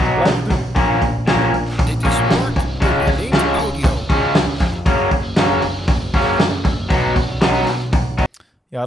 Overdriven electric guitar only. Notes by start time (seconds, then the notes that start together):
0.00 B2 F#3 B3 D#4
0.24 muted overdriven electric guitar stroke
0.50 muted overdriven electric guitar stroke
0.75 A#2 F3 A#3 C#4
1.02 muted overdriven electric guitar stroke
1.27 A#2 F3 A#3 C#4
1.53 muted overdriven electric guitar stroke
1.79 muted overdriven electric guitar stroke
2.03 A#2 F3 A#3 C#4
2.31 muted overdriven electric guitar stroke
2.57 muted overdriven electric guitar stroke
2.81 C#3 F3 G#3 C#4
3.08 muted overdriven electric guitar stroke
3.32 C#3 F3 G#3 C#4
3.57 muted overdriven electric guitar stroke
3.83 muted overdriven electric guitar stroke
4.10 C#3 F3 G#3 C#4
4.35 muted overdriven electric guitar stroke
4.61 muted overdriven electric guitar stroke
4.86 C#3 F#3 A#3 C#4
5.11 muted overdriven electric guitar stroke
5.37 C#3 F#3 A#3 C#4
5.63 muted overdriven electric guitar stroke
5.88 muted overdriven electric guitar stroke
6.14 C#3 F#3 A#3 C#4
6.39 muted overdriven electric guitar stroke
6.64 muted overdriven electric guitar stroke
6.89 B2 F#3 B3 D#4
7.15 muted overdriven electric guitar stroke
7.41 B2 F#3 B3 D#4
7.67 muted overdriven electric guitar stroke
7.93 muted overdriven electric guitar stroke
8.18 B2 F#3 B3 D#4